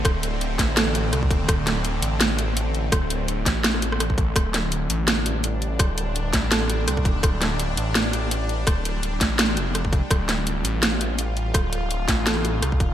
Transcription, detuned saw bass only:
X:1
M:4/4
L:1/8
Q:"Swing 16ths" 1/4=167
K:Dm
V:1 name="Detuned saw bass" clef=bass
D,,,3 A,,,3 C,, _E,,, | D,,,3 A,,,4- A,,, | D,,,3 A,,,4 A,,, | D,,,3 A,,,4- A,,, |
D,,,3 A,,,3 C,, _E,,, | D,,,3 A,,,4- A,,, | D,,,3 A,,,2 F,,,2 z | D,,,3 A,,,4- A,,, |
D,,,3 A,,,3 C,, _E,,, |]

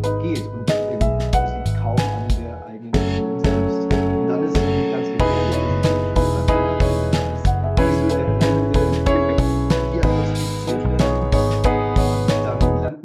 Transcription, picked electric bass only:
X:1
M:4/4
L:1/16
Q:"Swing 16ths" 1/4=93
K:E
V:1 name="Picked electric bass" clef=bass
G,,,6 B,,,4 G,,,4 E,,,2 | z2 F,,,2 z F,,,2 z F,,,2 z2 F,,,2 z2 | E,,,3 F,,,3 E,,,4 E,,,4 F,,,2 | E,,,3 G,,,3 E,,,4 B,,,4 G,,,2- |
G,,,3 B,,,3 G,,,4 G,,,4 E,,,2 |]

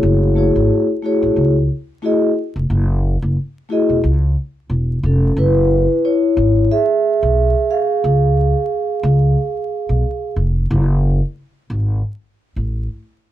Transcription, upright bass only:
X:1
M:4/4
L:1/16
Q:"Swing 16ths" 1/4=90
K:F#dor
V:1 name="Upright bass" clef=bass
F,,,3 G,,, z3 A,,, C,,2 z4 z ^E,,, | F,,,3 F,,, z3 E,,, C,,2 z2 E,,,2 ^E,,,2 | F,,,3 z3 G,,,2 z3 B,,,2 z3 | C,,3 z3 C,,2 z3 B,,, z2 ^E,,,2 |
F,,,3 z3 G,,,2 z3 A,,,2 z3 |]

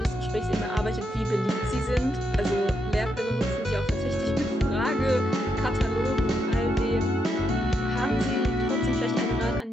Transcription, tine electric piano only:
X:1
M:4/4
L:1/16
Q:"Swing 16ths" 1/4=125
K:Bm
V:1 name="Tine electric piano"
z16 | z16 | [A,CEF]2 z [A,CEA]2 [A,CEF]6- [A,CEF] z4 | [A,CEF]2 z [A,CEF]3 z [A,CEF]6- [A,CEF] [A,B,DF]2- |
[A,B,DF]2 z [A,B,DA]2 [A,B,DF]6- [A,B,DF] z4 |]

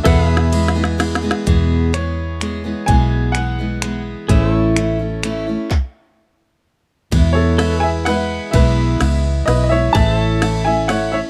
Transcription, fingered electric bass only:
X:1
M:3/4
L:1/8
Q:1/4=127
K:E
V:1 name="Fingered electric bass" clef=bass
E,,6 | E,,6 | B,,,6 | A,,,6 |
z6 | E,,6 | B,,,2 C,,2 B,,,2 | A,,,6 |]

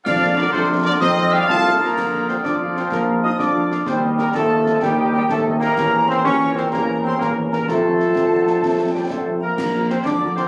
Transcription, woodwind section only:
X:1
M:6/8
L:1/8
Q:3/8=126
K:Bb
V:1 name="Woodwind section"
d2 B A2 B | c2 [Gd] [Af]2 B- | B2 c d2 c | B2 e d3 |
c2 B A3 | G2 G A2 B- | B2 c ^c2 =c | B2 c B2 B |
A6- | A2 G A2 B- | B2 c d2 c |]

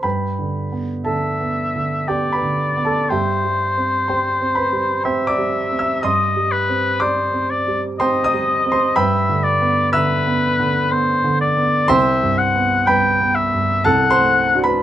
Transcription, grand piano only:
X:1
M:3/4
L:1/16
Q:1/4=61
K:G
V:1 name="Grand piano"
[Bgb]4 [Aa]4 [Gdg] [Bb]2 [Aa] | [Geg]4 [cgc']2 [Bb]2 [cgc'] [dd']2 [ee'] | [_ec'_e']4 [dd']4 [cgc'] [ee']2 [cc'] | [Bgb]4 [ee']2 z6 |
[cgc']4 [Bgb]4 [Afa] [cc']2 [Bb] |]
V:2 name="Grand piano" clef=bass
(3G,,2 D,2 B,2 (3D,2 B,2 D,2 (3B,2 D,2 B,2 | (3G,,2 G,2 C2 (3G,2 C2 G,2 (3C2 G,2 C2 | (3G,,2 G,2 C2 (3G,2 C2 G,2 (3C2 G,2 C2 | (3G,,2 D,2 B,2 (3D,2 B,2 D,2 (3B,2 D,2 B,2 |
(3C,,2 G,,2 B,2 (3G,,2 B,2 G,,2 (3C,,2 A,2 [DF]2 |]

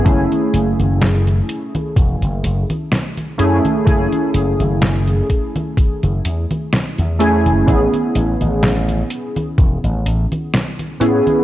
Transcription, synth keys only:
X:1
M:4/4
L:1/8
Q:"Swing 16ths" 1/4=63
K:F#m
V:1 name="Synth keys"
[A,CEG]6- [A,CEG] [A,CEG] | [A,CEG]6- [A,CEG] [A,CEG] | [B,CEG]6- [B,CEG] [B,CEG] |]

